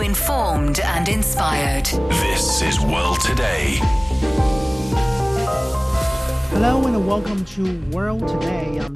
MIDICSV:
0, 0, Header, 1, 4, 480
1, 0, Start_track
1, 0, Tempo, 573614
1, 795, Time_signature, 4, 2, 24, 8
1, 7429, End_track
2, 0, Start_track
2, 0, Title_t, "Grand piano"
2, 0, Program_c, 0, 0
2, 174, Note_on_c, 0, 76, 70
2, 309, Note_off_c, 0, 76, 0
2, 329, Note_on_c, 0, 74, 77
2, 768, Note_off_c, 0, 74, 0
2, 808, Note_on_c, 0, 79, 87
2, 881, Note_off_c, 0, 79, 0
2, 1145, Note_on_c, 0, 79, 89
2, 1612, Note_on_c, 0, 52, 62
2, 1613, Note_on_c, 0, 58, 51
2, 1614, Note_on_c, 0, 62, 58
2, 1616, Note_on_c, 0, 69, 68
2, 1757, Note_on_c, 0, 82, 94
2, 1781, Note_off_c, 0, 79, 0
2, 2063, Note_off_c, 0, 82, 0
2, 2084, Note_on_c, 0, 81, 84
2, 2206, Note_off_c, 0, 52, 0
2, 2207, Note_off_c, 0, 58, 0
2, 2207, Note_off_c, 0, 62, 0
2, 2208, Note_off_c, 0, 69, 0
2, 2216, Note_off_c, 0, 81, 0
2, 2229, Note_on_c, 0, 81, 93
2, 2552, Note_on_c, 0, 84, 113
2, 2571, Note_off_c, 0, 81, 0
2, 3186, Note_on_c, 0, 81, 87
2, 3205, Note_off_c, 0, 84, 0
2, 3531, Note_on_c, 0, 51, 70
2, 3531, Note_on_c, 0, 57, 59
2, 3538, Note_on_c, 0, 62, 61
2, 3541, Note_on_c, 0, 67, 73
2, 3672, Note_on_c, 0, 79, 90
2, 3682, Note_off_c, 0, 81, 0
2, 4118, Note_off_c, 0, 79, 0
2, 4125, Note_off_c, 0, 51, 0
2, 4125, Note_off_c, 0, 57, 0
2, 4129, Note_off_c, 0, 62, 0
2, 4130, Note_off_c, 0, 67, 0
2, 4153, Note_on_c, 0, 79, 81
2, 4486, Note_on_c, 0, 77, 82
2, 4493, Note_off_c, 0, 79, 0
2, 4629, Note_on_c, 0, 76, 82
2, 4637, Note_off_c, 0, 77, 0
2, 4704, Note_off_c, 0, 76, 0
2, 4969, Note_on_c, 0, 76, 76
2, 5412, Note_off_c, 0, 76, 0
2, 5450, Note_on_c, 0, 52, 64
2, 5450, Note_on_c, 0, 58, 57
2, 5452, Note_on_c, 0, 69, 71
2, 5454, Note_on_c, 0, 62, 61
2, 6045, Note_off_c, 0, 52, 0
2, 6045, Note_off_c, 0, 58, 0
2, 6047, Note_off_c, 0, 69, 0
2, 6048, Note_off_c, 0, 62, 0
2, 6876, Note_on_c, 0, 52, 61
2, 6877, Note_on_c, 0, 58, 55
2, 6880, Note_on_c, 0, 62, 59
2, 6881, Note_on_c, 0, 69, 67
2, 7429, Note_off_c, 0, 52, 0
2, 7429, Note_off_c, 0, 58, 0
2, 7429, Note_off_c, 0, 62, 0
2, 7429, Note_off_c, 0, 69, 0
2, 7429, End_track
3, 0, Start_track
3, 0, Title_t, "Upright bass"
3, 0, Program_c, 1, 32
3, 791, Note_on_c, 1, 36, 76
3, 1718, Note_off_c, 1, 36, 0
3, 1752, Note_on_c, 1, 31, 88
3, 2198, Note_off_c, 1, 31, 0
3, 2234, Note_on_c, 1, 36, 75
3, 2679, Note_off_c, 1, 36, 0
3, 2711, Note_on_c, 1, 29, 84
3, 3637, Note_off_c, 1, 29, 0
3, 3670, Note_on_c, 1, 36, 86
3, 4116, Note_off_c, 1, 36, 0
3, 4152, Note_on_c, 1, 35, 78
3, 4597, Note_off_c, 1, 35, 0
3, 4627, Note_on_c, 1, 36, 83
3, 5407, Note_off_c, 1, 36, 0
3, 5435, Note_on_c, 1, 34, 66
3, 5577, Note_off_c, 1, 34, 0
3, 5585, Note_on_c, 1, 31, 86
3, 6516, Note_off_c, 1, 31, 0
3, 6542, Note_on_c, 1, 28, 78
3, 7429, Note_off_c, 1, 28, 0
3, 7429, End_track
4, 0, Start_track
4, 0, Title_t, "Drums"
4, 791, Note_on_c, 9, 25, 43
4, 793, Note_on_c, 9, 36, 32
4, 876, Note_off_c, 9, 36, 0
4, 1271, Note_on_c, 9, 38, 60
4, 1271, Note_on_c, 9, 44, 58
4, 1354, Note_off_c, 9, 38, 0
4, 1355, Note_off_c, 9, 44, 0
4, 1754, Note_on_c, 9, 36, 31
4, 1755, Note_off_c, 9, 25, 0
4, 1755, Note_on_c, 9, 25, 50
4, 1838, Note_off_c, 9, 36, 0
4, 2230, Note_on_c, 9, 38, 58
4, 2230, Note_on_c, 9, 44, 49
4, 2313, Note_off_c, 9, 38, 0
4, 2314, Note_off_c, 9, 44, 0
4, 2714, Note_on_c, 9, 36, 32
4, 2715, Note_off_c, 9, 25, 0
4, 2715, Note_on_c, 9, 25, 51
4, 2715, Note_on_c, 9, 38, 37
4, 2798, Note_off_c, 9, 36, 0
4, 2798, Note_off_c, 9, 38, 0
4, 3047, Note_on_c, 9, 36, 50
4, 3130, Note_off_c, 9, 36, 0
4, 3194, Note_on_c, 9, 38, 62
4, 3195, Note_on_c, 9, 44, 50
4, 3278, Note_off_c, 9, 38, 0
4, 3279, Note_off_c, 9, 44, 0
4, 3529, Note_on_c, 9, 38, 38
4, 3612, Note_off_c, 9, 38, 0
4, 3674, Note_on_c, 9, 36, 30
4, 3680, Note_off_c, 9, 25, 0
4, 3680, Note_on_c, 9, 25, 45
4, 3758, Note_off_c, 9, 36, 0
4, 4153, Note_on_c, 9, 38, 58
4, 4154, Note_on_c, 9, 44, 66
4, 4237, Note_off_c, 9, 38, 0
4, 4238, Note_off_c, 9, 44, 0
4, 4493, Note_on_c, 9, 38, 37
4, 4577, Note_off_c, 9, 38, 0
4, 4632, Note_on_c, 9, 36, 31
4, 4635, Note_off_c, 9, 25, 0
4, 4635, Note_on_c, 9, 25, 48
4, 4715, Note_off_c, 9, 36, 0
4, 4963, Note_on_c, 9, 36, 83
4, 4967, Note_on_c, 9, 51, 72
4, 5047, Note_off_c, 9, 36, 0
4, 5051, Note_off_c, 9, 51, 0
4, 5121, Note_on_c, 9, 44, 62
4, 5205, Note_off_c, 9, 44, 0
4, 5589, Note_on_c, 9, 36, 31
4, 5597, Note_off_c, 9, 25, 0
4, 5597, Note_on_c, 9, 25, 47
4, 5673, Note_off_c, 9, 36, 0
4, 6073, Note_on_c, 9, 38, 62
4, 6074, Note_on_c, 9, 44, 62
4, 6157, Note_off_c, 9, 38, 0
4, 6157, Note_off_c, 9, 44, 0
4, 6400, Note_on_c, 9, 38, 37
4, 6483, Note_off_c, 9, 38, 0
4, 6547, Note_on_c, 9, 36, 32
4, 6554, Note_off_c, 9, 25, 0
4, 6554, Note_on_c, 9, 25, 44
4, 6631, Note_off_c, 9, 36, 0
4, 7035, Note_on_c, 9, 38, 56
4, 7036, Note_on_c, 9, 44, 65
4, 7119, Note_off_c, 9, 38, 0
4, 7120, Note_off_c, 9, 44, 0
4, 7361, Note_on_c, 9, 38, 37
4, 7429, Note_off_c, 9, 25, 0
4, 7429, Note_off_c, 9, 38, 0
4, 7429, End_track
0, 0, End_of_file